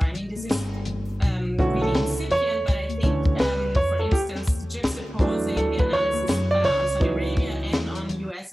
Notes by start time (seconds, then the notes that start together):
Already playing: A#1 D#4
0.00 kick, closed hi-hat, shaker
0.14 closed hi-hat, low conga, shaker
0.36 high conga, shaker
0.50 G1, snare, closed hi-hat, shaker
0.73 shaker
0.86 closed hi-hat, high conga, low conga, shaker
1.09 shaker
1.22 B1, kick, closed hi-hat, shaker
1.45 shaker
1.58 D3 E3 A3 C#4 F#4, kick, closed hi-hat, high conga, shaker
1.81 A4, shaker
1.94 C#2, snare, closed hi-hat, shaker
2.17 shaker
2.30 E2 C#5, closed hi-hat, low conga, shaker
2.53 shaker
2.66 D2, kick, closed hi-hat, shaker
2.89 closed hi-hat, high conga, shaker
3.03 D3 E3 A3 C#4, kick, closed hi-hat, low conga, shaker
3.25 kick, high conga, shaker
3.38 C#2 B4, snare, closed hi-hat, shaker
3.62 shaker
3.75 F2 C#5, kick, closed hi-hat, low conga, shaker
3.97 A4, shaker
4.11 E2 G4, kick, closed hi-hat, shaker
4.34 snare, shaker
4.47 kick, closed hi-hat, high conga, shaker
4.70 shaker
4.83 D2, snare, closed hi-hat, shaker
5.06 shaker
5.19 E2 E3 F#3 A3 D4, kick, closed hi-hat, low conga, shaker
5.42 shaker
5.55 D2 A4, closed hi-hat, shaker
5.77 B4, kick, closed hi-hat, high conga, shaker
5.92 C#5, closed hi-hat, low conga, shaker
6.13 high conga, shaker
6.28 F#2, snare, closed hi-hat, shaker
6.51 D5, shaker
6.64 C#2 C#5, open hi-hat, low conga, shaker
6.87 shaker
7.00 E3 F#3 B3 D#4, kick, closed hi-hat, shaker
7.23 shaker
7.37 kick, closed hi-hat, high conga, shaker
7.59 shaker
7.73 E2, snare, closed hi-hat, shaker
7.95 closed hi-hat, shaker
8.09 closed hi-hat, low conga, shaker